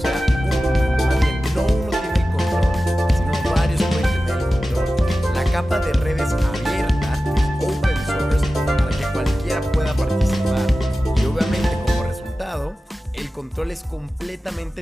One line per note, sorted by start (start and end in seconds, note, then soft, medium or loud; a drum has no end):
0.04 0.28 D4 medium
0.04 0.28 F4 medium
0.04 0.28 A#4 loud
0.04 0.11 E5 medium
0.04 0.11 G5 medium
0.04 cross-stick medium
0.04 closed hi-hat medium
0.12 0.19 G5 medium
0.12 closed hi-hat medium
0.20 0.27 G5 medium
0.28 0.60 C2 loud
0.28 0.34 G5 medium
0.28 kick loud
0.28 closed hi-hat medium
0.35 0.42 G5 medium
0.43 0.48 G5 medium
0.49 0.59 E4 medium
0.49 0.59 G4 medium
0.49 0.59 C5 medium
0.49 0.57 G5 medium
0.49 cross-stick medium
0.49 closed hi-hat medium
0.58 0.65 G5 medium
0.63 0.85 C2 medium
0.63 0.84 E4 medium
0.63 0.84 G4 medium
0.63 0.85 C5 medium
0.63 0.70 G5 medium
0.63 closed hi-hat medium
0.72 0.78 G5 medium
0.72 kick medium
0.72 closed hi-hat medium
0.79 0.87 G5 medium
0.87 1.77 C2 medium
0.87 0.92 G5 medium
0.94 0.99 G5 medium
0.98 1.06 E4 medium
0.98 1.06 G4 medium
0.98 1.06 A4 medium
0.98 1.07 G5 medium
0.98 closed hi-hat loud
1.08 1.39 E4 medium
1.08 1.39 G4 medium
1.08 1.39 A#4 medium
1.08 1.16 G5 medium
1.08 closed hi-hat medium
1.22 1.89 G5 medium
1.22 1.95 C6 loud
1.22 kick loud
1.22 closed hi-hat medium
1.46 cross-stick loud
1.46 closed hi-hat loud
1.57 1.79 E4 medium
1.57 1.79 G4 medium
1.57 1.79 C5 loud
1.57 closed hi-hat medium
1.68 kick medium
1.68 closed hi-hat medium
1.92 2.16 E4 medium
1.92 2.16 G4 medium
1.92 2.16 A4 medium
1.92 1.99 F5 medium
1.92 1.99 A5 medium
1.92 cross-stick medium
1.92 closed hi-hat medium
2.00 2.07 A5 medium
2.00 closed hi-hat medium
2.09 2.15 A5 medium
2.15 2.48 F2 loud
2.15 2.22 A5 medium
2.15 kick loud
2.15 closed hi-hat medium
2.23 2.29 A5 medium
2.30 2.37 A5 medium
2.39 2.47 F4 medium
2.39 2.47 A4 medium
2.39 2.47 C5 medium
2.39 2.45 A5 medium
2.39 cross-stick medium
2.39 closed hi-hat medium
2.46 2.52 A5 medium
2.51 2.73 F2 medium
2.51 2.73 F4 medium
2.51 2.73 A4 medium
2.51 2.73 D5 medium
2.51 2.60 A5 medium
2.51 closed hi-hat medium
2.62 2.67 A5 medium
2.62 kick medium
2.62 closed hi-hat medium
2.69 2.75 A5 medium
2.75 3.54 F2 medium
2.75 2.82 A5 medium
2.84 2.94 F4 medium
2.84 2.94 A4 medium
2.84 2.94 C5 medium
2.84 2.89 A5 medium
2.84 closed hi-hat medium
2.90 2.97 A5 medium
2.98 3.27 F4 medium
2.98 3.27 A4 medium
2.98 3.27 D5 medium
2.98 3.04 A5 medium
2.98 closed hi-hat medium
3.05 3.11 A5 medium
3.09 3.18 A5 medium
3.09 kick loud
3.09 closed hi-hat medium
3.20 3.25 A5 medium
3.27 3.33 A5 medium
3.33 3.40 A5 medium
3.33 cross-stick medium
3.33 closed hi-hat medium
3.41 3.48 A5 medium
3.41 cross-stick medium
3.41 closed hi-hat medium
3.45 3.67 F4 medium
3.45 3.67 A4 medium
3.45 3.67 D5 loud
3.56 3.79 D2 medium
3.56 kick loud
3.56 snare medium
3.80 4.03 E2 loud
3.80 4.05 F4 medium
3.80 4.05 A4 medium
3.80 4.05 C5 loud
3.80 snare loud
3.91 snare loud
4.03 4.37 F2 medium
4.03 4.27 C5 medium
4.03 4.29 G5 loud
4.03 kick loud
4.03 closed hi-hat medium
4.28 4.36 F4 medium
4.28 4.36 G4 medium
4.28 4.36 C5 medium
4.28 4.73 D5 medium
4.28 4.78 F5 medium
4.28 closed hi-hat medium
4.40 4.95 C2 medium
4.40 4.62 F4 medium
4.40 4.62 G4 medium
4.40 4.62 A#4 medium
4.40 closed hi-hat medium
4.51 kick medium
4.51 closed hi-hat medium
4.63 cross-stick medium
4.75 4.83 F4 medium
4.75 4.83 G4 medium
4.75 4.83 C5 medium
4.75 4.99 C5 medium
4.75 5.01 E5 medium
4.75 closed hi-hat medium
4.86 5.16 F4 medium
4.86 5.16 G4 medium
4.86 5.16 C5 medium
4.86 closed hi-hat medium
4.97 5.90 F2 loud
4.97 5.25 D5 medium
4.97 kick loud
4.97 closed hi-hat medium
5.02 5.23 G4 medium
5.10 cross-stick medium
5.23 5.68 A4 medium
5.23 5.72 C5 medium
5.23 closed hi-hat medium
5.35 5.57 F4 medium
5.35 5.57 G4 medium
5.35 5.57 C5 medium
5.35 closed hi-hat medium
5.46 kick medium
5.46 cross-stick medium
5.46 closed hi-hat medium
5.71 5.95 F4 medium
5.71 5.95 G4 medium
5.71 5.95 C5 medium
5.71 6.15 D5 medium
5.71 6.18 F5 medium
5.71 closed hi-hat medium
5.82 closed hi-hat medium
5.94 6.27 D2 medium
5.94 kick loud
5.94 closed hi-hat medium
6.18 6.26 D4 medium
6.18 6.26 F4 medium
6.18 6.26 A4 medium
6.18 6.63 D5 medium
6.18 6.64 F5 medium
6.18 closed hi-hat medium
6.30 6.85 A1 medium
6.30 6.52 D4 medium
6.30 6.52 F4 medium
6.30 6.52 C5 medium
6.30 closed hi-hat medium
6.41 kick medium
6.41 closed hi-hat medium
6.54 cross-stick medium
6.65 6.73 D4 medium
6.65 6.73 F4 medium
6.65 6.73 A4 medium
6.65 6.72 F5 medium
6.65 6.71 A5 loud
6.65 closed hi-hat medium
6.78 7.06 D4 medium
6.78 7.07 F4 medium
6.78 7.07 A4 medium
6.78 6.87 A5 medium
6.78 closed hi-hat medium
6.88 7.80 D2 loud
6.88 6.95 A5 medium
6.88 kick loud
6.88 closed hi-hat medium
6.97 7.02 A5 medium
7.02 7.09 A5 medium
7.02 cross-stick medium
7.10 7.16 A5 medium
7.10 closed hi-hat medium
7.17 7.24 A5 medium
7.25 7.47 D4 medium
7.25 7.47 F4 medium
7.25 7.47 G4 medium
7.25 7.32 A5 medium
7.25 closed hi-hat medium
7.33 7.39 A5 medium
7.37 7.47 A5 medium
7.37 kick medium
7.37 cross-stick medium
7.37 closed hi-hat medium
7.48 7.55 A5 medium
7.61 7.85 D4 medium
7.61 7.85 F4 medium
7.61 7.85 A4 medium
7.61 closed hi-hat medium
7.72 closed hi-hat medium
7.83 8.16 G1 medium
7.83 8.06 D5 medium
7.83 8.09 G5 loud
7.83 kick loud
7.83 closed hi-hat medium
8.07 8.15 D4 medium
8.07 8.15 G4 medium
8.07 8.15 A#4 medium
8.07 8.52 D5 medium
8.07 8.57 F5 medium
8.07 closed hi-hat medium
8.19 8.75 D2 medium
8.19 8.41 D4 medium
8.19 8.41 G4 medium
8.19 8.41 A#4 medium
8.19 closed hi-hat medium
8.31 kick medium
8.31 closed hi-hat medium
8.43 cross-stick medium
8.55 8.63 D4 medium
8.55 8.63 G4 medium
8.55 8.63 A4 medium
8.55 8.66 C5 medium
8.55 8.66 E5 medium
8.55 closed hi-hat medium
8.67 8.96 D4 medium
8.67 8.96 G4 medium
8.67 8.96 C5 medium
8.67 9.00 D5 medium
8.67 9.01 F5 medium
8.67 closed hi-hat medium
8.78 9.70 G1 loud
8.78 kick loud
8.78 closed hi-hat medium
8.91 cross-stick medium
9.02 9.47 D5 medium
9.02 9.52 F5 medium
9.02 closed hi-hat medium
9.14 9.36 D4 medium
9.14 9.36 G4 medium
9.14 9.36 A#4 medium
9.14 closed hi-hat medium
9.26 kick medium
9.26 cross-stick medium
9.26 closed hi-hat medium
9.50 9.74 D4 medium
9.50 9.74 G4 medium
9.50 9.74 A#4 medium
9.50 9.57 C5 medium
9.50 9.57 E5 medium
9.50 closed hi-hat medium
9.59 9.65 E5 medium
9.59 closed hi-hat medium
9.66 9.70 E5 medium
9.71 10.06 C2 loud
9.71 9.78 E5 medium
9.71 kick loud
9.71 closed hi-hat medium
9.80 9.85 E5 medium
9.86 9.93 E5 soft
9.86 cross-stick medium
9.94 10.00 E5 medium
9.94 closed hi-hat medium
9.98 10.05 E4 medium
9.98 10.05 G4 medium
9.98 10.05 C5 medium
9.98 10.07 E5 medium
10.08 10.65 G2 medium
10.08 10.31 E4 medium
10.08 10.31 G4 medium
10.08 10.31 C5 medium
10.08 10.15 E5 medium
10.08 closed hi-hat medium
10.16 10.24 E5 medium
10.21 10.31 E5 medium
10.21 kick medium
10.21 closed hi-hat medium
10.33 10.39 E5 soft
10.33 cross-stick medium
10.40 10.47 E5 medium
10.45 10.52 E4 medium
10.45 10.52 G4 medium
10.45 10.52 C5 medium
10.45 10.54 E5 medium
10.45 closed hi-hat medium
10.55 10.86 E4 medium
10.55 10.85 G4 medium
10.55 10.86 C5 medium
10.55 10.61 E5 medium
10.55 closed hi-hat medium
10.62 10.69 E5 medium
10.69 11.13 C2 loud
10.69 10.75 E5 medium
10.69 kick loud
10.69 closed hi-hat medium
10.77 10.82 E5 soft
10.77 cross-stick medium
10.83 10.91 E5 medium
10.92 10.98 E5 medium
10.92 closed hi-hat medium
10.99 11.07 E5 medium
11.05 11.26 E4 medium
11.05 11.26 G4 medium
11.05 11.26 A4 medium
11.05 closed hi-hat medium
11.17 11.38 A2 medium
11.17 kick medium
11.17 snare medium
11.40 11.62 G2 medium
11.40 11.64 E4 medium
11.40 11.64 G4 medium
11.40 11.64 C5 medium
11.40 snare medium
11.53 snare medium
11.64 11.77 F1 medium
11.64 11.78 F4 medium
11.64 11.78 A4 medium
11.64 11.78 C5 medium
11.64 11.77 A5 medium
11.64 kick loud
11.64 snare medium
11.88 12.10 F1 medium
11.88 12.10 F4 medium
11.88 12.10 A4 medium
11.88 12.10 C5 medium
11.88 12.10 A5 medium
11.88 kick loud
11.88 crash medium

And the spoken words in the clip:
sea, mm, más bien, no uno tiene el control, sino varios pueden tener el control. La capa de redes abierta es open source para que cualquiera pueda participar. Y obviamente como resultado, el control es completamente